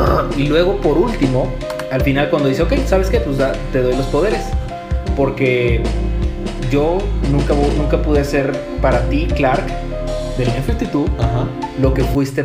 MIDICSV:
0, 0, Header, 1, 7, 480
1, 0, Start_track
1, 0, Tempo, 769231
1, 1246, Time_signature, 4, 2, 24, 8
1, 7581, End_track
2, 0, Start_track
2, 0, Title_t, "Felt piano"
2, 0, Program_c, 0, 0
2, 0, Note_on_c, 0, 74, 100
2, 1010, Note_on_c, 0, 75, 90
2, 1053, Note_off_c, 0, 74, 0
2, 1247, Note_on_c, 0, 74, 86
2, 1255, Note_off_c, 0, 75, 0
2, 1279, Note_off_c, 0, 74, 0
2, 1393, Note_on_c, 0, 72, 88
2, 1484, Note_off_c, 0, 72, 0
2, 1498, Note_on_c, 0, 74, 90
2, 1728, Note_on_c, 0, 72, 83
2, 1739, Note_off_c, 0, 74, 0
2, 1972, Note_on_c, 0, 74, 89
2, 1974, Note_off_c, 0, 72, 0
2, 2452, Note_on_c, 0, 77, 91
2, 2463, Note_off_c, 0, 74, 0
2, 2690, Note_on_c, 0, 79, 107
2, 2696, Note_off_c, 0, 77, 0
2, 2911, Note_off_c, 0, 79, 0
2, 2935, Note_on_c, 0, 77, 87
2, 3386, Note_off_c, 0, 77, 0
2, 4850, Note_on_c, 0, 75, 89
2, 5091, Note_on_c, 0, 74, 80
2, 5095, Note_off_c, 0, 75, 0
2, 5218, Note_off_c, 0, 74, 0
2, 5229, Note_on_c, 0, 72, 80
2, 5328, Note_on_c, 0, 74, 85
2, 5331, Note_off_c, 0, 72, 0
2, 5568, Note_on_c, 0, 72, 84
2, 5574, Note_off_c, 0, 74, 0
2, 5811, Note_on_c, 0, 74, 84
2, 5814, Note_off_c, 0, 72, 0
2, 6048, Note_on_c, 0, 77, 92
2, 6056, Note_off_c, 0, 74, 0
2, 6187, Note_on_c, 0, 75, 81
2, 6190, Note_off_c, 0, 77, 0
2, 6280, Note_off_c, 0, 75, 0
2, 6290, Note_on_c, 0, 75, 86
2, 6511, Note_off_c, 0, 75, 0
2, 6532, Note_on_c, 0, 77, 97
2, 6984, Note_off_c, 0, 77, 0
2, 7012, Note_on_c, 0, 77, 93
2, 7233, Note_off_c, 0, 77, 0
2, 7255, Note_on_c, 0, 81, 86
2, 7498, Note_off_c, 0, 81, 0
2, 7503, Note_on_c, 0, 77, 94
2, 7581, Note_off_c, 0, 77, 0
2, 7581, End_track
3, 0, Start_track
3, 0, Title_t, "Violin section"
3, 0, Program_c, 1, 48
3, 0, Note_on_c, 1, 72, 79
3, 5071, Note_off_c, 1, 72, 0
3, 5078, Note_on_c, 1, 72, 77
3, 7581, Note_off_c, 1, 72, 0
3, 7581, End_track
4, 0, Start_track
4, 0, Title_t, "Synth drone"
4, 0, Program_c, 2, 95
4, 5087, Note_on_c, 2, 69, 91
4, 7581, Note_off_c, 2, 69, 0
4, 7581, End_track
5, 0, Start_track
5, 0, Title_t, "Tine electric piano"
5, 0, Program_c, 3, 4
5, 0, Control_c, 3, 64, 127
5, 0, Note_on_c, 3, 50, 67
5, 0, Note_on_c, 3, 60, 74
5, 0, Note_on_c, 3, 62, 86
5, 0, Note_on_c, 3, 65, 85
5, 1212, Note_off_c, 3, 60, 0
5, 1222, Note_off_c, 3, 50, 0
5, 1231, Note_off_c, 3, 65, 0
5, 1239, Note_on_c, 3, 55, 98
5, 1247, Note_on_c, 3, 63, 91
5, 1254, Control_c, 3, 64, 0
5, 1257, Note_off_c, 3, 62, 0
5, 1257, Note_on_c, 3, 65, 104
5, 1367, Control_c, 3, 64, 127
5, 1588, Note_off_c, 3, 55, 0
5, 1592, Note_off_c, 3, 63, 0
5, 1597, Note_off_c, 3, 65, 0
5, 1608, Note_on_c, 3, 55, 78
5, 1627, Note_on_c, 3, 63, 69
5, 1649, Note_on_c, 3, 65, 82
5, 3133, Note_off_c, 3, 55, 0
5, 3143, Note_off_c, 3, 63, 0
5, 3154, Note_off_c, 3, 65, 0
5, 3155, Note_on_c, 3, 55, 96
5, 3166, Note_on_c, 3, 63, 93
5, 3178, Note_on_c, 3, 65, 101
5, 3506, Note_off_c, 3, 55, 0
5, 3512, Note_off_c, 3, 63, 0
5, 3518, Note_off_c, 3, 65, 0
5, 3526, Note_on_c, 3, 55, 83
5, 3546, Note_on_c, 3, 63, 69
5, 3566, Note_on_c, 3, 65, 92
5, 4468, Note_off_c, 3, 55, 0
5, 4478, Note_off_c, 3, 63, 0
5, 4488, Note_off_c, 3, 65, 0
5, 4497, Note_on_c, 3, 55, 76
5, 4508, Note_on_c, 3, 63, 70
5, 4517, Note_on_c, 3, 65, 84
5, 4818, Note_off_c, 3, 55, 0
5, 4823, Note_off_c, 3, 63, 0
5, 4828, Note_off_c, 3, 65, 0
5, 4839, Note_on_c, 3, 55, 73
5, 4851, Note_on_c, 3, 63, 65
5, 4860, Note_on_c, 3, 65, 84
5, 4920, Note_off_c, 3, 55, 0
5, 4926, Note_off_c, 3, 63, 0
5, 4931, Note_off_c, 3, 65, 0
5, 5077, Note_on_c, 3, 60, 98
5, 5087, Note_on_c, 3, 62, 83
5, 5095, Control_c, 3, 64, 0
5, 5099, Note_on_c, 3, 65, 105
5, 5218, Control_c, 3, 64, 127
5, 5427, Note_off_c, 3, 60, 0
5, 5432, Note_off_c, 3, 62, 0
5, 5438, Note_off_c, 3, 65, 0
5, 5449, Note_on_c, 3, 60, 81
5, 5470, Note_on_c, 3, 50, 71
5, 5488, Note_on_c, 3, 65, 89
5, 6974, Note_off_c, 3, 60, 0
5, 6984, Note_off_c, 3, 50, 0
5, 6993, Note_off_c, 3, 65, 0
5, 7003, Note_on_c, 3, 60, 97
5, 7012, Note_on_c, 3, 62, 92
5, 7021, Note_on_c, 3, 65, 109
5, 7350, Note_off_c, 3, 60, 0
5, 7354, Note_off_c, 3, 62, 0
5, 7359, Note_off_c, 3, 65, 0
5, 7365, Note_on_c, 3, 60, 77
5, 7386, Note_on_c, 3, 50, 73
5, 7408, Note_on_c, 3, 65, 81
5, 7581, Note_off_c, 3, 50, 0
5, 7581, Note_off_c, 3, 60, 0
5, 7581, Note_off_c, 3, 65, 0
5, 7581, End_track
6, 0, Start_track
6, 0, Title_t, "Sub bass"
6, 0, Program_c, 4, 38
6, 44, Note_on_c, 4, 26, 81
6, 986, Note_off_c, 4, 26, 0
6, 1250, Note_on_c, 4, 26, 104
6, 1370, Note_off_c, 4, 26, 0
6, 1624, Note_on_c, 4, 33, 87
6, 1946, Note_off_c, 4, 33, 0
6, 1961, Note_on_c, 4, 26, 86
6, 2904, Note_off_c, 4, 26, 0
6, 3168, Note_on_c, 4, 26, 111
6, 3289, Note_off_c, 4, 26, 0
6, 3546, Note_on_c, 4, 33, 90
6, 3867, Note_off_c, 4, 33, 0
6, 3886, Note_on_c, 4, 26, 80
6, 4366, Note_on_c, 4, 33, 81
6, 4375, Note_off_c, 4, 26, 0
6, 5067, Note_off_c, 4, 33, 0
6, 5085, Note_on_c, 4, 26, 104
6, 5208, Note_off_c, 4, 26, 0
6, 5467, Note_on_c, 4, 33, 89
6, 5788, Note_off_c, 4, 33, 0
6, 5805, Note_on_c, 4, 26, 83
6, 6746, Note_off_c, 4, 26, 0
6, 7001, Note_on_c, 4, 26, 111
6, 7125, Note_off_c, 4, 26, 0
6, 7388, Note_on_c, 4, 33, 89
6, 7581, Note_off_c, 4, 33, 0
6, 7581, End_track
7, 0, Start_track
7, 0, Title_t, "Drums"
7, 39, Note_on_c, 9, 51, 68
7, 43, Note_on_c, 9, 36, 91
7, 102, Note_off_c, 9, 51, 0
7, 106, Note_off_c, 9, 36, 0
7, 189, Note_on_c, 9, 38, 55
7, 252, Note_off_c, 9, 38, 0
7, 284, Note_on_c, 9, 51, 79
7, 346, Note_off_c, 9, 51, 0
7, 523, Note_on_c, 9, 51, 64
7, 585, Note_off_c, 9, 51, 0
7, 666, Note_on_c, 9, 38, 44
7, 729, Note_off_c, 9, 38, 0
7, 762, Note_on_c, 9, 51, 78
7, 769, Note_on_c, 9, 38, 125
7, 824, Note_off_c, 9, 51, 0
7, 831, Note_off_c, 9, 38, 0
7, 902, Note_on_c, 9, 51, 42
7, 965, Note_off_c, 9, 51, 0
7, 1003, Note_on_c, 9, 51, 70
7, 1066, Note_off_c, 9, 51, 0
7, 1246, Note_on_c, 9, 51, 91
7, 1249, Note_on_c, 9, 36, 106
7, 1308, Note_off_c, 9, 51, 0
7, 1311, Note_off_c, 9, 36, 0
7, 1487, Note_on_c, 9, 51, 73
7, 1550, Note_off_c, 9, 51, 0
7, 1726, Note_on_c, 9, 51, 81
7, 1728, Note_on_c, 9, 38, 117
7, 1789, Note_off_c, 9, 51, 0
7, 1790, Note_off_c, 9, 38, 0
7, 1962, Note_on_c, 9, 36, 100
7, 1964, Note_on_c, 9, 51, 66
7, 2025, Note_off_c, 9, 36, 0
7, 2026, Note_off_c, 9, 51, 0
7, 2112, Note_on_c, 9, 38, 51
7, 2174, Note_off_c, 9, 38, 0
7, 2207, Note_on_c, 9, 51, 90
7, 2270, Note_off_c, 9, 51, 0
7, 2444, Note_on_c, 9, 46, 83
7, 2507, Note_off_c, 9, 46, 0
7, 2685, Note_on_c, 9, 51, 84
7, 2694, Note_on_c, 9, 38, 108
7, 2747, Note_off_c, 9, 51, 0
7, 2757, Note_off_c, 9, 38, 0
7, 2824, Note_on_c, 9, 36, 104
7, 2887, Note_off_c, 9, 36, 0
7, 2922, Note_on_c, 9, 51, 63
7, 2984, Note_off_c, 9, 51, 0
7, 3063, Note_on_c, 9, 36, 96
7, 3126, Note_off_c, 9, 36, 0
7, 3160, Note_on_c, 9, 51, 77
7, 3167, Note_on_c, 9, 36, 114
7, 3222, Note_off_c, 9, 51, 0
7, 3230, Note_off_c, 9, 36, 0
7, 3404, Note_on_c, 9, 51, 70
7, 3467, Note_off_c, 9, 51, 0
7, 3545, Note_on_c, 9, 36, 99
7, 3607, Note_off_c, 9, 36, 0
7, 3648, Note_on_c, 9, 38, 101
7, 3651, Note_on_c, 9, 51, 97
7, 3710, Note_off_c, 9, 38, 0
7, 3713, Note_off_c, 9, 51, 0
7, 3883, Note_on_c, 9, 36, 88
7, 3889, Note_on_c, 9, 51, 70
7, 3946, Note_off_c, 9, 36, 0
7, 3951, Note_off_c, 9, 51, 0
7, 4028, Note_on_c, 9, 38, 49
7, 4090, Note_off_c, 9, 38, 0
7, 4132, Note_on_c, 9, 51, 89
7, 4195, Note_off_c, 9, 51, 0
7, 4364, Note_on_c, 9, 51, 61
7, 4427, Note_off_c, 9, 51, 0
7, 4512, Note_on_c, 9, 38, 49
7, 4574, Note_off_c, 9, 38, 0
7, 4608, Note_on_c, 9, 51, 66
7, 4609, Note_on_c, 9, 38, 82
7, 4670, Note_off_c, 9, 51, 0
7, 4671, Note_off_c, 9, 38, 0
7, 4676, Note_on_c, 9, 51, 70
7, 4685, Note_on_c, 9, 38, 84
7, 4738, Note_off_c, 9, 51, 0
7, 4744, Note_on_c, 9, 51, 73
7, 4747, Note_off_c, 9, 38, 0
7, 4754, Note_on_c, 9, 38, 87
7, 4790, Note_off_c, 9, 51, 0
7, 4790, Note_on_c, 9, 51, 66
7, 4799, Note_off_c, 9, 38, 0
7, 4799, Note_on_c, 9, 38, 93
7, 4843, Note_off_c, 9, 51, 0
7, 4843, Note_on_c, 9, 51, 74
7, 4862, Note_off_c, 9, 38, 0
7, 4906, Note_off_c, 9, 51, 0
7, 5085, Note_on_c, 9, 36, 105
7, 5087, Note_on_c, 9, 51, 87
7, 5147, Note_off_c, 9, 36, 0
7, 5150, Note_off_c, 9, 51, 0
7, 5326, Note_on_c, 9, 51, 74
7, 5388, Note_off_c, 9, 51, 0
7, 5562, Note_on_c, 9, 51, 82
7, 5564, Note_on_c, 9, 38, 105
7, 5625, Note_off_c, 9, 51, 0
7, 5627, Note_off_c, 9, 38, 0
7, 5797, Note_on_c, 9, 51, 71
7, 5805, Note_on_c, 9, 36, 96
7, 5860, Note_off_c, 9, 51, 0
7, 5867, Note_off_c, 9, 36, 0
7, 5950, Note_on_c, 9, 38, 52
7, 6013, Note_off_c, 9, 38, 0
7, 6042, Note_on_c, 9, 51, 91
7, 6105, Note_off_c, 9, 51, 0
7, 6285, Note_on_c, 9, 46, 75
7, 6347, Note_off_c, 9, 46, 0
7, 6520, Note_on_c, 9, 51, 85
7, 6534, Note_on_c, 9, 38, 119
7, 6582, Note_off_c, 9, 51, 0
7, 6597, Note_off_c, 9, 38, 0
7, 6666, Note_on_c, 9, 36, 95
7, 6728, Note_off_c, 9, 36, 0
7, 6767, Note_on_c, 9, 51, 73
7, 6829, Note_off_c, 9, 51, 0
7, 6906, Note_on_c, 9, 36, 89
7, 6968, Note_off_c, 9, 36, 0
7, 7000, Note_on_c, 9, 36, 120
7, 7008, Note_on_c, 9, 51, 77
7, 7062, Note_off_c, 9, 36, 0
7, 7071, Note_off_c, 9, 51, 0
7, 7250, Note_on_c, 9, 51, 67
7, 7313, Note_off_c, 9, 51, 0
7, 7387, Note_on_c, 9, 36, 102
7, 7449, Note_off_c, 9, 36, 0
7, 7486, Note_on_c, 9, 51, 84
7, 7495, Note_on_c, 9, 38, 124
7, 7549, Note_off_c, 9, 51, 0
7, 7558, Note_off_c, 9, 38, 0
7, 7581, End_track
0, 0, End_of_file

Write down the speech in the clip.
Y luego, por último, al final cuando dice, ok, ¿sabes qué? Pues da- te doy los poderes. Porque yo nunca, nunca pude ser para ti, Clark, del New 52, Ajá. lo que fuiste